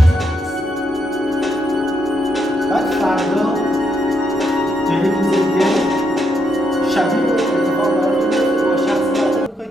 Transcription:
0.01 C#4 D#4 F4 F#4 G#4 F#6, shaker
0.19 snare, shaker
0.38 shaker
0.57 shaker
0.76 shaker
0.95 shaker
1.12 shaker
1.32 shaker
1.42 snare
1.51 shaker
1.69 shaker
1.88 shaker
2.05 shaker
2.25 shaker
2.34 snare
2.44 shaker
2.61 shaker
2.80 shaker
2.90 snare
3.00 A#5, shaker
3.17 snare, shaker
3.37 shaker
3.55 shaker
3.73 shaker
3.93 shaker
4.11 shaker
4.30 shaker
4.40 snare
4.48 shaker
4.67 shaker
4.86 shaker
5.04 shaker
5.23 shaker
5.32 snare
5.42 shaker
5.60 snare, shaker
5.65 snare, shaker
5.69 snare, shaker
5.74 snare, shaker
5.79 shaker
5.89 snare
5.98 C5 F#6, shaker
6.16 snare, shaker
6.35 shaker
6.54 shaker
6.72 shaker
6.91 shaker
7.09 shaker
7.28 shaker
7.37 snare
7.46 shaker
7.65 shaker
7.84 shaker
8.03 shaker
8.21 shaker
8.31 snare
8.40 shaker
8.58 shaker
8.78 shaker
8.86 snare
8.95 G#5, shaker
9.14 snare, shaker
9.32 shaker

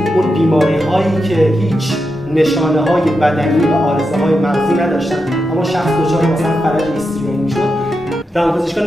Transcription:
Already playing: G#2 C4 F#4 G#4
0.06 A4
0.22 C4
0.61 C#5
0.79 G#2 C5
1.16 F#4
1.34 A2
1.71 C3
1.89 C#3 C#4 F4 D#5
2.46 C#4
2.86 C#5
3.03 G#2 C5
3.43 D#4
3.60 C#4 G#4
3.99 C5
4.13 G3 C#4
4.18 A#4
4.54 G#4
4.70 C#4
4.75 G4
5.11 F#4
5.27 C3 C4
5.32 E4
5.67 F#4
5.83 D#3
5.87 G#4
6.21 E3 A#4
6.39 F3 G#3 D#4
6.45 G#4
6.79 C5
6.96 G#3
7.51 C3
7.56 G#4
7.92 F#4
8.07 C#3
8.12 A#4

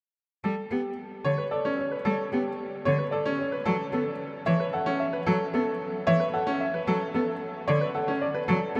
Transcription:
0.44 G3 A4
0.71 B3 G4
1.25 D3 C#5
1.38 B4
1.51 A4 D5
1.65 C#4
1.78 C#5
1.92 B4
2.05 G3 A4
2.32 B3 G4
2.85 D3 C#5
2.98 B4
3.11 A4 D5
3.26 C#4
3.39 C#5
3.52 B4
3.65 F#3 A4
3.92 B3 A4
4.46 E3 C#5 E5
4.60 B4
4.73 A4 F#5
4.86 C#4
5.00 E5
5.13 B4
5.26 F#3 A4
5.54 B3 A4
6.07 E3 C#5 E5
6.20 B4
6.33 A4 F#5
6.47 C#4
6.60 E5
6.74 B4
6.87 F#3 A4
7.14 B3 A4
7.68 D3 C#5 D5
7.81 B4
7.95 A4 F#5
8.08 C#4
8.22 D5
8.34 B4
8.48 F#3 A4
8.75 B3 A4

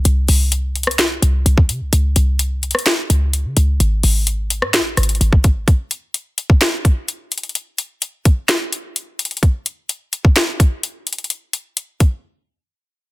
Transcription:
0.05 C2, closed hi-hat
0.28 C2, open hi-hat
0.52 closed hi-hat
0.75 closed hi-hat
0.83 cross-stick, closed hi-hat
0.91 closed hi-hat
0.99 snare, closed hi-hat
1.22 C2, closed hi-hat
1.46 C2, closed hi-hat
1.58 kick
1.69 C3, closed hi-hat
1.81 C2
1.93 C#2, closed hi-hat
2.16 C2, closed hi-hat
2.39 closed hi-hat
2.63 closed hi-hat
2.71 cross-stick, closed hi-hat
2.79 closed hi-hat
2.86 snare, closed hi-hat
3.10 C#2, closed hi-hat
3.33 closed hi-hat
3.45 C#3
3.57 C#2, closed hi-hat
3.80 G#1, closed hi-hat
4.03 G#1, open hi-hat
4.27 closed hi-hat
4.50 closed hi-hat
4.62 G#2, cross-stick
4.74 snare, closed hi-hat
4.80 G#1
4.97 G#1, cross-stick, closed hi-hat
5.03 closed hi-hat
5.09 closed hi-hat
5.15 closed hi-hat
5.21 G#1, closed hi-hat
5.33 kick
5.44 kick, closed hi-hat
5.68 kick, closed hi-hat
5.91 closed hi-hat
6.14 closed hi-hat
6.38 closed hi-hat
6.50 kick
6.61 snare, closed hi-hat
6.85 kick, closed hi-hat
7.08 closed hi-hat
7.32 closed hi-hat
7.38 closed hi-hat
7.43 closed hi-hat
7.49 closed hi-hat
7.55 closed hi-hat
7.78 closed hi-hat
8.02 closed hi-hat
8.25 kick, closed hi-hat
8.49 snare, closed hi-hat
8.73 closed hi-hat
8.96 closed hi-hat
9.19 closed hi-hat
9.25 closed hi-hat
9.31 closed hi-hat
9.37 closed hi-hat
9.43 kick, closed hi-hat
9.66 closed hi-hat
9.89 closed hi-hat
10.13 closed hi-hat
10.25 kick
10.36 snare, closed hi-hat
10.60 kick, closed hi-hat
10.83 closed hi-hat
11.07 closed hi-hat
11.13 closed hi-hat
11.18 closed hi-hat
11.24 closed hi-hat
11.30 closed hi-hat
11.53 closed hi-hat
11.77 closed hi-hat
12.00 kick, closed hi-hat

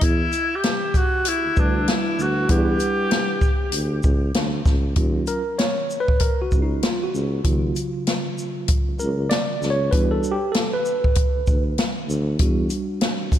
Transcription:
0.01 E2 E4, kick, closed hi-hat
0.33 closed hi-hat, shaker
0.56 G4
0.63 snare, closed hi-hat
0.94 F#4, kick, closed hi-hat, shaker
1.25 E4, closed hi-hat
1.45 D2
1.57 D2 G3 D4 E4 F#4 B4, kick, shaker
1.88 E4, snare, closed hi-hat
2.18 D2 F#4, shaker
2.48 E2 G3 D4 E4 G4 B4 F#5, kick, closed hi-hat
2.80 closed hi-hat, shaker
3.11 snare, closed hi-hat
3.41 kick, shaker
3.72 D2, closed hi-hat
4.03 C#2, kick, shaker
4.34 D2, snare, closed hi-hat
4.65 C#2, kick, snare, shaker
4.96 D#2 F#3 C#4 F4, kick, closed hi-hat
5.27 A#4, closed hi-hat, shaker
5.59 C#5, snare, closed hi-hat
5.90 shaker
6.00 B4
6.08 kick
6.20 A#4, kick, closed hi-hat
6.40 C#2 F#4
6.52 C#2, kick, shaker
6.62 D#4
6.83 F4, snare, closed hi-hat
7.03 F#4
7.14 C#2, shaker
7.44 D#2 C#3 F#3 F4, kick, closed hi-hat
7.76 closed hi-hat, shaker
8.07 snare, closed hi-hat
8.38 shaker
8.68 kick, closed hi-hat
8.89 C#2
9.00 C#2 A#4, shaker
9.30 D5, snare, closed hi-hat
9.61 C#2, snare, shaker
9.70 C#5
9.91 E2 G3 D4 F#4 B4, kick, closed hi-hat
10.11 A4
10.24 shaker
10.32 G4
10.52 A4, snare, closed hi-hat
10.74 B4
10.85 shaker
11.04 kick
11.15 kick, closed hi-hat
11.36 D2
11.47 D2, kick, shaker
11.78 snare, closed hi-hat
12.08 D2, shaker
12.39 E2 G3 D4 F#4, kick, closed hi-hat
12.70 closed hi-hat, shaker
13.01 snare, closed hi-hat
13.32 kick, closed hi-hat, shaker

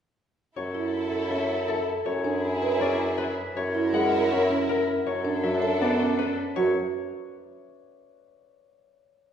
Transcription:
0.56 F#2 E4 A4 C#5
0.75 E4
1.12 A4
1.30 C#4 E5
1.68 A4
2.06 F#2 E4 G#4 C#5
2.24 D4
2.62 B4
2.81 C#4 D5
3.18 B4
3.56 F#2 E4 A#4 C#5
3.75 E4
3.93 G#3 F#5
4.12 A#4
4.31 C#4 E5
4.50 C#4
4.69 A#4
5.06 F#2 D4 A4 C#5
5.25 D4
5.43 F#3 E5
5.62 A4
5.81 B3 D5
6.00 C#4
6.18 B4
6.56 F#2 F#3 F#4 C#5

